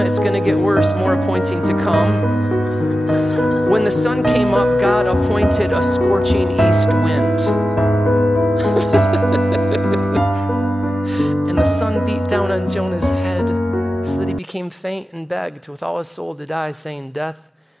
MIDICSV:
0, 0, Header, 1, 2, 480
1, 0, Start_track
1, 0, Tempo, 585366
1, 1587, Time_signature, 4, 2, 24, 8
1, 7816, Tempo, 652174
1, 8776, Tempo, 740741
1, 9736, Tempo, 695249
1, 11164, End_track
2, 0, Start_track
2, 0, Title_t, "Grand piano"
2, 0, Program_c, 0, 0
2, 0, Control_c, 0, 64, 127
2, 0, Note_on_c, 0, 44, 56
2, 0, Note_on_c, 0, 59, 44
2, 0, Note_on_c, 0, 71, 44
2, 0, Note_on_c, 0, 75, 65
2, 142, Note_on_c, 0, 68, 49
2, 281, Note_off_c, 0, 71, 0
2, 283, Note_off_c, 0, 59, 0
2, 382, Note_on_c, 0, 51, 44
2, 382, Note_on_c, 0, 63, 44
2, 529, Note_off_c, 0, 68, 0
2, 595, Note_off_c, 0, 44, 0
2, 624, Note_off_c, 0, 51, 0
2, 624, Note_off_c, 0, 63, 0
2, 627, Note_off_c, 0, 75, 0
2, 627, Note_on_c, 0, 43, 54
2, 627, Note_on_c, 0, 75, 65
2, 638, Control_c, 0, 64, 0
2, 768, Control_c, 0, 64, 127
2, 864, Note_on_c, 0, 61, 49
2, 868, Note_on_c, 0, 73, 51
2, 1008, Note_off_c, 0, 75, 0
2, 1100, Note_on_c, 0, 70, 48
2, 1246, Note_off_c, 0, 61, 0
2, 1248, Note_off_c, 0, 73, 0
2, 1337, Note_on_c, 0, 63, 49
2, 1338, Note_on_c, 0, 55, 46
2, 1488, Note_off_c, 0, 70, 0
2, 1560, Note_off_c, 0, 43, 0
2, 1584, Note_off_c, 0, 55, 0
2, 1584, Note_off_c, 0, 63, 0
2, 1584, Note_on_c, 0, 44, 60
2, 1587, Note_on_c, 0, 75, 73
2, 1601, Control_c, 0, 64, 0
2, 1720, Control_c, 0, 64, 127
2, 1826, Note_on_c, 0, 59, 49
2, 1829, Note_on_c, 0, 71, 49
2, 1969, Note_off_c, 0, 75, 0
2, 2060, Note_on_c, 0, 66, 55
2, 2204, Note_off_c, 0, 59, 0
2, 2205, Note_off_c, 0, 71, 0
2, 2296, Note_on_c, 0, 51, 50
2, 2442, Note_off_c, 0, 66, 0
2, 2509, Note_off_c, 0, 44, 0
2, 2521, Note_off_c, 0, 51, 0
2, 2533, Note_on_c, 0, 75, 54
2, 2534, Note_on_c, 0, 51, 50
2, 2769, Note_on_c, 0, 59, 49
2, 2770, Note_on_c, 0, 71, 53
2, 2913, Note_off_c, 0, 75, 0
2, 2914, Note_off_c, 0, 51, 0
2, 3007, Note_on_c, 0, 66, 52
2, 3147, Note_off_c, 0, 59, 0
2, 3147, Note_off_c, 0, 71, 0
2, 3241, Note_on_c, 0, 51, 50
2, 3390, Note_off_c, 0, 66, 0
2, 3482, Note_on_c, 0, 75, 77
2, 3483, Note_on_c, 0, 35, 63
2, 3488, Note_off_c, 0, 51, 0
2, 3504, Control_c, 0, 64, 0
2, 3641, Control_c, 0, 64, 127
2, 3730, Note_on_c, 0, 59, 51
2, 3732, Note_on_c, 0, 71, 55
2, 3875, Note_off_c, 0, 75, 0
2, 3972, Note_on_c, 0, 66, 54
2, 4113, Note_off_c, 0, 59, 0
2, 4114, Note_off_c, 0, 71, 0
2, 4205, Note_on_c, 0, 42, 50
2, 4354, Note_off_c, 0, 66, 0
2, 4418, Note_off_c, 0, 35, 0
2, 4436, Note_off_c, 0, 42, 0
2, 4445, Note_on_c, 0, 75, 59
2, 4448, Note_on_c, 0, 42, 53
2, 4687, Note_on_c, 0, 59, 55
2, 4688, Note_on_c, 0, 71, 57
2, 4827, Note_off_c, 0, 75, 0
2, 4828, Note_off_c, 0, 42, 0
2, 4927, Note_on_c, 0, 66, 57
2, 5067, Note_off_c, 0, 59, 0
2, 5067, Note_off_c, 0, 71, 0
2, 5163, Note_on_c, 0, 42, 49
2, 5306, Note_off_c, 0, 66, 0
2, 5400, Note_off_c, 0, 42, 0
2, 5400, Note_on_c, 0, 44, 68
2, 5400, Note_on_c, 0, 76, 79
2, 5413, Control_c, 0, 64, 0
2, 5524, Control_c, 0, 64, 127
2, 5641, Note_on_c, 0, 71, 55
2, 5643, Note_on_c, 0, 59, 52
2, 5781, Note_off_c, 0, 76, 0
2, 5881, Note_on_c, 0, 64, 62
2, 6026, Note_off_c, 0, 71, 0
2, 6027, Note_off_c, 0, 59, 0
2, 6120, Note_on_c, 0, 56, 53
2, 6272, Note_off_c, 0, 64, 0
2, 6339, Note_off_c, 0, 44, 0
2, 6373, Note_on_c, 0, 44, 59
2, 6373, Note_on_c, 0, 76, 61
2, 6512, Note_off_c, 0, 56, 0
2, 6607, Note_on_c, 0, 59, 52
2, 6609, Note_on_c, 0, 71, 54
2, 6753, Note_off_c, 0, 76, 0
2, 6850, Note_on_c, 0, 64, 56
2, 6989, Note_off_c, 0, 59, 0
2, 6990, Note_off_c, 0, 71, 0
2, 7088, Note_on_c, 0, 56, 51
2, 7231, Note_off_c, 0, 64, 0
2, 7299, Note_off_c, 0, 44, 0
2, 7322, Note_on_c, 0, 43, 61
2, 7322, Note_on_c, 0, 76, 76
2, 7326, Note_off_c, 0, 56, 0
2, 7339, Control_c, 0, 64, 0
2, 7472, Control_c, 0, 64, 127
2, 7563, Note_on_c, 0, 59, 46
2, 7564, Note_on_c, 0, 71, 53
2, 7712, Note_off_c, 0, 76, 0
2, 7812, Note_on_c, 0, 64, 51
2, 7948, Note_off_c, 0, 59, 0
2, 7949, Note_off_c, 0, 71, 0
2, 8043, Note_on_c, 0, 55, 49
2, 8184, Note_off_c, 0, 64, 0
2, 8251, Note_off_c, 0, 43, 0
2, 8280, Note_off_c, 0, 55, 0
2, 8280, Note_on_c, 0, 43, 55
2, 8282, Note_on_c, 0, 77, 64
2, 8291, Control_c, 0, 64, 0
2, 8395, Control_c, 0, 64, 127
2, 8521, Note_on_c, 0, 71, 50
2, 8523, Note_on_c, 0, 59, 43
2, 8673, Note_off_c, 0, 77, 0
2, 8772, Note_on_c, 0, 62, 46
2, 8910, Note_off_c, 0, 71, 0
2, 8911, Note_off_c, 0, 59, 0
2, 9003, Note_on_c, 0, 50, 43
2, 9151, Note_off_c, 0, 62, 0
2, 9225, Note_off_c, 0, 43, 0
2, 9250, Note_off_c, 0, 50, 0
2, 9254, Note_on_c, 0, 42, 53
2, 9254, Note_on_c, 0, 75, 65
2, 9267, Control_c, 0, 64, 0
2, 9375, Control_c, 0, 64, 127
2, 9499, Note_on_c, 0, 71, 43
2, 9502, Note_on_c, 0, 59, 41
2, 9642, Note_off_c, 0, 75, 0
2, 9736, Note_on_c, 0, 66, 45
2, 9881, Note_off_c, 0, 71, 0
2, 9883, Note_off_c, 0, 59, 0
2, 9977, Note_on_c, 0, 54, 43
2, 10127, Note_off_c, 0, 66, 0
2, 10198, Note_off_c, 0, 42, 0
2, 10223, Note_off_c, 0, 54, 0
2, 10223, Note_on_c, 0, 73, 55
2, 10224, Note_on_c, 0, 42, 50
2, 10236, Control_c, 0, 64, 0
2, 10355, Control_c, 0, 64, 127
2, 10475, Note_on_c, 0, 58, 43
2, 10475, Note_on_c, 0, 70, 45
2, 10614, Note_off_c, 0, 73, 0
2, 10713, Note_on_c, 0, 66, 42
2, 10850, Note_off_c, 0, 58, 0
2, 10850, Note_off_c, 0, 70, 0
2, 10945, Note_on_c, 0, 49, 42
2, 11084, Note_off_c, 0, 66, 0
2, 11147, Note_off_c, 0, 42, 0
2, 11164, Note_off_c, 0, 49, 0
2, 11164, End_track
0, 0, End_of_file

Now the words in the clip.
It's going to get worse. More appointing to come. When the sun came up, God appointed a scorching east wind. And the sun beat down on Jonah's head so that he became faint and begged with all his soul to die, saying, Death